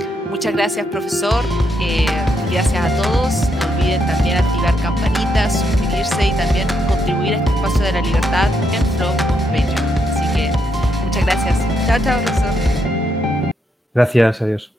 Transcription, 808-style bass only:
1.31 A1
1.60 A1
1.89 G1
1.98 A1
2.17 C2
2.27 A2
2.46 E2
2.56 A2
2.66 D2
3.14 D2
3.33 A2
3.43 D2
3.81 D2
4.20 D2
4.39 A1
4.68 A1
5.06 A1
5.25 C2
5.35 A1
5.54 B1
5.73 F1
6.22 F1
6.50 F1
6.89 F1
7.46 A1
7.75 A1
8.04 G1
8.14 A1
8.33 C2
8.43 A2
8.62 E2
8.71 A2
8.81 D2
9.29 D2
9.48 A2
9.58 D2
9.97 D2
10.35 D2
10.54 A1
10.83 A1
11.21 A1
11.41 C2
11.50 A1
11.69 B1
11.89 F1
12.37 F1
12.66 F1

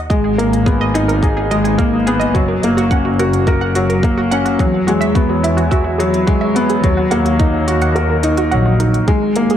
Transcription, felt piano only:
0.10 G#3
0.38 A#3
0.67 B3
0.95 D#4
1.22 G#4
1.51 G#3
1.79 A#3
2.08 B3
2.36 F#3
2.64 A#3
2.92 C#4
3.19 F#4
3.47 A#4
3.76 F#3
4.04 A#3
4.32 C#4
4.60 F#3
4.88 G#3
5.16 B3
5.43 E4
5.71 F#4
5.99 F#3
6.28 G#3
6.56 B3
6.84 F#3
7.12 A#3
7.40 D#4
7.68 F#4
7.95 A#4
8.24 D#4
8.52 F#3
8.80 D#4
9.08 G#3
9.37 A#3

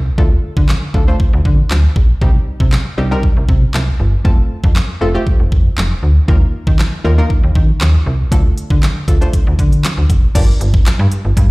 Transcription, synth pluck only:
0.18 A3 D4 F4 A4
0.94 A3 D4 F4 A4
1.08 A3 D4 F4 C5
2.21 G3 C4 D#4 G4
2.98 G3 C4 D#4 G4
3.11 G3 C4 D#4 A#4
4.24 A3 C4 F4 A4
5.01 A3 C4 F4 A4
5.14 A3 C4 F4 G4
6.28 A#3 D#4 F4 A#4
7.04 A#3 D#4 F4 A#4
7.18 A#3 D#4 F4 A#4
8.31 A3 D4 F4 A4
9.08 A3 D4 F4 A4
9.21 A3 D4 F4 C5
10.35 D4 F4 G4 A#4 D5

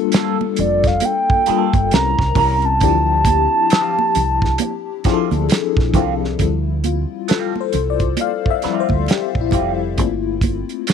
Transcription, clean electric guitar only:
0.14 A#3 F4 A4
1.03 muted clean electric guitar stroke
1.47 A#3 F4 A4
2.37 C#4 E4 A#4
3.72 G3 C4 F4
4.61 muted clean electric guitar stroke
5.05 G3 C4 F4
5.95 G3 C4 F4
7.28 G3 C4 F4
8.20 muted clean electric guitar stroke
8.63 G3 C4 F4
9.52 G3 C4 F4
10.88 A#3 C4

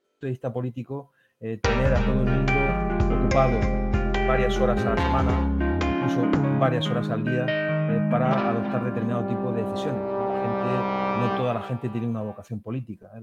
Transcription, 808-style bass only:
1.64 F1
1.85 F1
1.96 D#1
2.69 G#1
2.84 D#1
3.00 F1
3.31 F1
3.52 G#1
3.62 F1
3.94 F1
4.77 C3
4.87 F1
4.98 C#2
5.19 C#2
5.29 C#2
5.71 F2
5.81 C#2
6.33 C#3

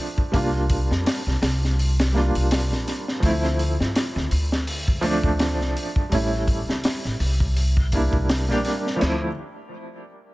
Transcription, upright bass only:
0.34 C2
0.90 F2
1.27 C2
1.42 C2
2.35 C2
2.71 A#1
3.23 D2
3.80 G2
4.16 D2
4.32 D2
5.24 D2
5.60 C2
6.12 A1
6.69 C#2
7.05 A1
7.20 C2
8.13 C2
8.49 A#1
9.02 D2

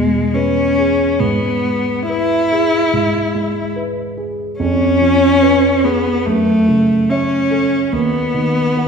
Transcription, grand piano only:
Already playing: E2 B2 G#4 B4
0.35 B4
0.78 G#4
1.20 G#2
1.64 G#3
2.09 B4
2.52 G#4
2.93 G#2
3.35 G#3
3.76 B4
4.17 G#4
4.60 F2
5.01 F3
5.42 B4 C#5
5.84 G#4
6.26 F#2
6.68 C#3
7.11 C#5 E5
7.51 A4
7.92 D#2
8.34 D#3
8.77 B4 F#5

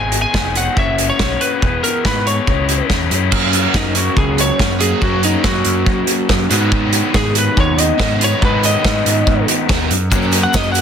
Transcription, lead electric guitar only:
Already playing: G#5
0.22 G#5
0.57 F#5
0.78 E5
1.10 C#5
1.41 B4
1.83 A#4
2.06 B4
2.27 C#5
3.76 D#4
3.97 F#4
4.18 G#4
4.41 C#5
4.81 G#4
5.03 F#4
5.25 D#4
5.45 F#4
7.16 G#4
7.38 B4
7.60 C#5
7.80 D#5
8.24 C#5
8.45 B4
8.65 D#5
10.43 F#5
10.56 D#5
10.72 F#5

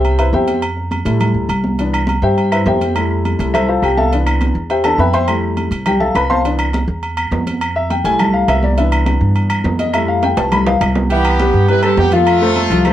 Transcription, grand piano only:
Already playing: G4 C5 E5 G5
0.19 E4 B4 C5 E5
0.33 G4 C5 E5 G5
1.05 G3 A3 E4
1.78 E3 B3 D4
2.23 G4 C5 E5 G5
2.52 E4 B4 C5 E5
2.67 G4 C5 E5 G5
2.95 G3 A3 E4
3.39 G3 A3 E4
3.54 E4 A4 C5 E5
3.68 F4 A4 C5 F5
3.83 G4 G5
3.97 A4 E5 F5 A5
4.11 E3 B3 D4
4.70 G4 C5 E5 G5
4.84 E3 B3 D4 A4 A5
4.99 B4 E5 G5 B5
5.14 C5 E5 G5 C6
5.28 G3 A3 E4
5.86 G4 G5
6.00 A4 E5 F5 A5
6.15 B4 B5
6.30 C5 F5 A5 C6
6.43 E3 B3 D4
7.76 E5
7.90 G5
8.05 G3 A3 E4 G#5
8.19 A5
8.33 F5
8.49 E5
8.64 D5
8.77 E3 B3 D4 E5
9.79 D#5
9.94 G3 A3 E4 E5
10.08 F5
10.24 G5
10.37 A5
10.52 G3 A3 E4 B5
10.67 F5
11.11 E3 E4 E5
11.40 G3 G4 B4
11.69 G3 G4 B4
11.84 G3 G4 B4
12.13 F3 F4 F5
12.42 A3 A4 C5
12.71 F3 F4 F5
12.86 A3 A4 C5

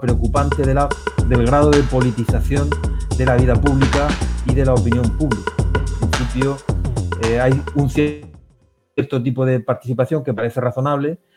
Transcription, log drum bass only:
0.09 D#2
0.36 D#2
0.91 C#2
1.18 D#2
1.62 C#2
2.29 D#2
2.56 D#2
3.11 C#2
3.39 D#2
3.55 D#2
3.82 C#2
4.21 A#1
4.49 F2
4.76 F2
5.31 D#2
5.59 F2
6.02 D#2
6.69 F2
6.97 F2
7.52 D#2
7.79 F2
7.95 F2
8.23 D#2
8.34 C#2
8.62 C2

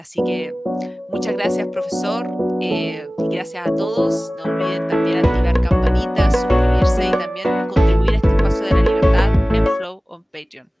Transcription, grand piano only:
0.18 F#3 B3 D4 F#4
0.65 F#3 B3 D4 F#4
1.13 F#3 B3 D4 F#4
1.44 F#3 B3 D4 F#4
1.92 F#3 B3 D4 F#4
2.39 F#3 B3 D4 F#4
2.70 E3 A3 C#4 E4
3.18 E3 A3 C#4 E4
3.65 E3 A3 C#4 E4
3.97 E3 A3 C#4 E4
4.44 E3 A3 C#4 E4
4.92 E3 A3 C#4 E4
5.23 F#3 B3 D4 F#4
5.71 F#3 B3 D4 F#4
6.18 F#3 B3 D4 F#4
6.50 F#3 B3 D4 F#4
6.97 F#3 B3 D4 F#4
7.45 F#3 B3 D4 F#4
7.76 A3 C#4 E4 A4
8.23 A3 C#4 E4 A4
8.71 A3 C#4 E4 A4
9.02 A3 C#4 E4 A4
9.50 A3 C#4 E4 A4

